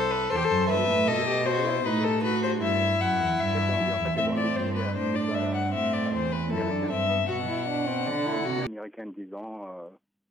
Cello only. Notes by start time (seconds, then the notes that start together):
Already playing: C2
0.31 E2
0.50 F#2
0.69 G2
0.89 A2
1.08 B2
1.85 A2
2.62 G2
3.01 F#2
3.20 E2
3.39 G2
3.78 F#2
3.97 E2
4.17 A2
4.56 G2
4.95 A2
5.34 G2
5.73 A2
6.12 E2
6.51 F#2
6.90 G2
7.29 B2
8.07 D3
8.46 C3